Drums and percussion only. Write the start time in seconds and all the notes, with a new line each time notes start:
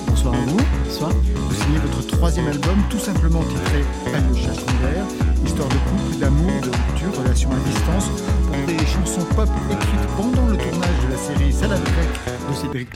0.08 kick, cabasa
0.23 cabasa
0.34 open hi-hat
0.48 cross-stick, cabasa
0.59 kick, clap, cabasa
0.74 cabasa
0.85 open hi-hat
1.00 cabasa
1.10 kick, cabasa
1.25 cabasa
1.36 open hi-hat
1.50 cabasa
1.61 kick, clap, cabasa
1.77 cabasa
1.86 open hi-hat
2.01 cabasa
2.13 kick, cabasa
2.28 cabasa
2.38 open hi-hat
2.52 cross-stick, cabasa
2.64 kick, clap, cabasa
2.79 cabasa
2.91 open hi-hat
3.04 cross-stick, cabasa
3.15 kick, cabasa
3.31 cabasa
3.41 open hi-hat
3.56 cabasa
3.67 kick, clap, cabasa
3.82 cabasa
3.93 open hi-hat
4.08 open hi-hat, cabasa
4.18 kick, cabasa
4.33 cabasa
4.44 open hi-hat
4.58 cross-stick, cabasa
4.69 kick, clap, cabasa
4.84 cabasa
4.95 open hi-hat
5.09 cabasa
5.20 kick, cabasa
5.36 cabasa
5.46 open hi-hat
5.61 cabasa
5.71 kick, clap, cabasa
5.87 cabasa
5.97 open hi-hat
6.12 cabasa
6.23 kick, cabasa
6.38 cabasa
6.49 open hi-hat
6.63 cross-stick, cabasa
6.74 kick, clap, cabasa
6.89 cabasa
7.00 open hi-hat
7.13 cross-stick, cabasa
7.25 kick, cabasa
7.41 cabasa
7.51 open hi-hat
7.66 cabasa
7.76 kick, clap, cabasa
7.92 cabasa
8.02 open hi-hat
8.15 open hi-hat, cabasa
8.28 kick, cabasa
8.43 cabasa
8.53 open hi-hat
8.68 cross-stick, cabasa
8.79 kick, clap, cabasa
8.94 cabasa
9.06 open hi-hat
9.20 cabasa
9.31 kick, cabasa
9.46 cabasa
9.56 open hi-hat
9.71 cabasa
9.82 kick, clap, cabasa
9.97 cabasa
10.08 open hi-hat
10.22 cabasa
10.33 kick, cabasa
10.48 cabasa
10.60 open hi-hat
10.73 cross-stick, cabasa
10.84 kick, clap, cabasa
11.00 cabasa
11.10 open hi-hat
11.25 cabasa
11.36 kick, cabasa
11.51 cabasa
11.62 open hi-hat
11.76 cabasa
11.87 kick, clap, cabasa
12.02 cabasa
12.13 open hi-hat
12.27 open hi-hat, cabasa
12.40 cabasa
12.53 cabasa